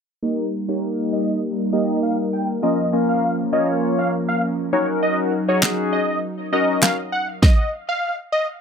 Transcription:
0.23 G3 A#3 D#4 G4 A#4 D#5
0.68 A#3 D#4 G4 A#4 C#5
1.13 D#5
1.73 A#3 D#4 G4 A#4 D#5
2.03 F5
2.33 G5
2.63 F3 A#3 C#4 F4 A#4 D#5
2.93 A#3 C#4 F4 A#4
3.09 F5
3.53 A#3 C#4 F4 C#5 D#5
3.99 F5
4.29 F5
4.73 F#3 C#4 D#4 F#4 A#4 C#5
5.03 D#5
5.48 C#4 D#4 F#4 G#4 C#5
5.63 snare, clap
5.93 D#5
6.52 C#4 D#4 F#4 A#4 D#5
6.82 F5, snare, clap
7.12 F#5
7.42 D#5, kick, snare
7.89 F5
8.32 D#5

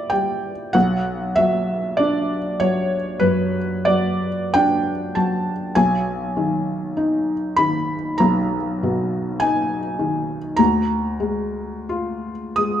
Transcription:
Already playing: A#2 G3 E4 D5 E5 F#5
0.10 G3 G5
0.73 B1 F#5
1.36 F#3 E5
1.97 D4 D5
2.60 F#3 C#5
3.20 F#2 B4
3.85 F#3 D5
4.54 D4 G5
5.15 F#3 A5
5.75 B1 G#5
6.37 D#3
6.97 D#4
7.56 D#3 B5
8.18 B1 A#5
8.83 B2
9.40 D#4 G#5
9.99 D#3
10.56 D2 A#5
11.20 G#3
11.89 F4
12.56 G#3 D#6

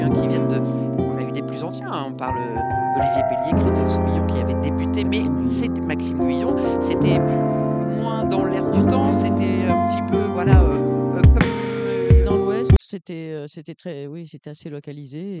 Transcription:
Already playing: C3 G3 A#3 D4 F4 A#4
0.02 C3
0.07 G3 A#3
0.11 C#4 G4
0.17 E4
0.98 G4
2.27 A#5
2.56 G5
2.70 G5
2.99 F5
3.16 E5
3.52 F2 G#3
3.59 C4 D#4
3.66 G4
6.19 C4 F4
6.48 D4 G4
6.64 F4 A#4
6.92 G4 C5
7.00 D3 A3
7.07 C4 E4
7.15 F4
8.21 C4 F4
8.37 D4 G4
8.65 E4 A4
8.73 G2 G#3
8.79 B3 D4
8.87 F4
9.69 F4
10.13 G4
10.46 C3
10.50 A#3 D4, kick
10.57 D#4 G4
11.24 kick
11.41 A#4, snare
12.10 kick
12.30 G4
12.70 G4, kick

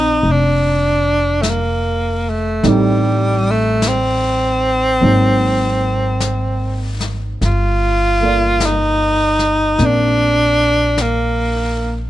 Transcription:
Already playing: A#1 F3 C4 D#4 A4 D5
0.23 F1, brush sweep
0.31 D4
1.42 A3, brush sweep, snare, hi-hat pedal
1.50 A#3
2.29 A3
2.63 A1 G3 A3 C4 D#4, brush sweep, snare
2.68 G3
3.51 A3
3.82 brush sweep, snare, hi-hat pedal
3.88 C4
5.01 G#1 F#3 A#3 C4 D#4, brush sweep
6.21 brush sweep, snare, hi-hat pedal
7.01 snare
7.41 G1 F4, brush sweep, snare
8.21 A#3 A4 D5
8.26 F4
8.60 brush sweep, snare, hi-hat pedal
8.66 D#4
9.39 snare
9.79 A#1 A#3 C4 D4, brush sweep, snare
9.85 D4
10.98 A#3, brush sweep, snare, hi-hat pedal

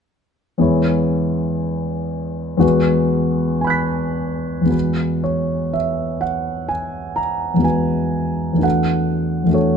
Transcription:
0.58 E2 G#3 B3 E4 C#5
2.57 E2 G#3 B3 F#4 B4
3.61 G#5 B5
3.67 F#6 B6
4.61 E2 G#3
4.66 B3 F#4
4.71 B4
5.24 C#5
5.74 E5
6.21 F#5
6.69 G#5
7.16 A#5
7.54 E2 G#3
7.59 B3 F#4
7.64 B4 G#5
8.53 E2 A3
8.57 D4 F#4
8.62 A4 F#5
9.44 E2 A3
9.49 D4 F#4
9.54 A4 C#5

